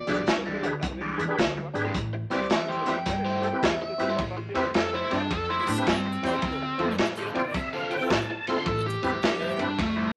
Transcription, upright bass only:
0.07 B1
0.27 C2
0.63 D2
0.83 C2
1.19 E2
1.39 D2
1.74 G#1
1.95 A1
2.30 C2
2.50 E2
2.87 F2
3.07 G2
3.63 E2
4.00 G2
4.19 A1
4.55 E2
4.74 F2
5.12 G2
5.31 F2
5.68 A2
5.87 G2
6.23 E2
6.43 D2
6.79 F2
6.99 A2
7.36 B2
7.54 C3
8.10 A2
8.47 C3
8.66 A1
9.03 E2
9.22 F2
9.59 G2
9.79 F2

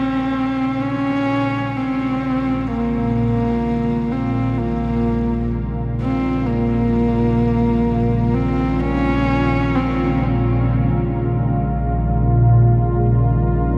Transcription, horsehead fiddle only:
Already playing: C4
0.81 C#4
1.76 C4
2.72 A#3
4.12 C4
4.58 A#3
6.02 C4
6.47 A#3
8.34 C4
8.81 C#4
9.75 C4

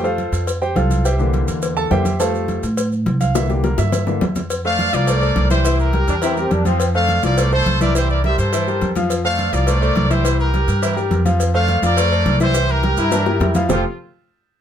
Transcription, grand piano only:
0.04 F4 A4 C5 F5
0.62 G4 C5 G5
0.76 F4 A4 C5 F5
1.05 G4 C5 E5 G5
1.19 D3 E3 A#3
1.77 A4 A5
1.90 D3 E3 A#3 G4 C5 E5 G5
2.19 F3 G3 A3 A4 C5 F5 A5
3.21 F5
3.35 D3 E3 A#3 E5
3.50 G4
3.64 A#4
3.78 E5
4.07 D3 E3 A#3
4.65 A3 A4 C5
4.93 F3 F4 F5
5.07 A3 A4 C5
5.22 A3 A4 C5
5.51 E3 E4 E5
5.65 E3 E4 E5
5.94 G3 G4 A#4
6.22 E3 E4 E5
6.37 G3 G4 A#4
6.65 F3 F4 F5
6.95 A3 A4 C5
7.23 F3 F4 F5
7.38 A3 A4 C5
7.52 A3 A4 C5
7.81 E3 E4 E5
7.95 E3 E4 E5
8.24 G3 G4 A#4
8.53 E3 E4 E5
8.67 G3 G4 A#4
8.96 F3 F4 F5
9.24 A3 A4 C5
9.53 F3 F4 F5
9.67 A3 A4 C5
9.81 A3 A4 C5
10.10 E3 E4 E5
10.24 E3 E4 E5
10.53 G3 G4 A#4
10.82 E3 E4 E5
10.97 G3 G4 A#4
11.25 F3 F4 F5
11.54 A3 A4 C5
11.83 F3 F4 F5
11.97 A3 A4 C5
12.12 A3 A4 C5
12.40 E3 E4 E5
12.54 E3 E4 E5
12.83 G3 G4 A#4
13.12 E3 E4 E5
13.26 G3 G4 A#4
13.55 F3 F4 F5
13.69 F3 C4 F4 G4 A4 C5

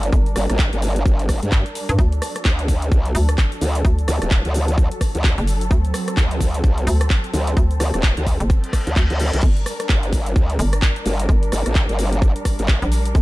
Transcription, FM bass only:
0.13 G1
1.89 G2
1.99 D2
3.15 D2
3.85 D2
5.38 F#1
5.71 D2
6.87 D2
7.57 D2
8.40 F#1
8.96 D2
9.43 G1
10.59 G1
11.29 G1
12.82 A#1
13.15 G1

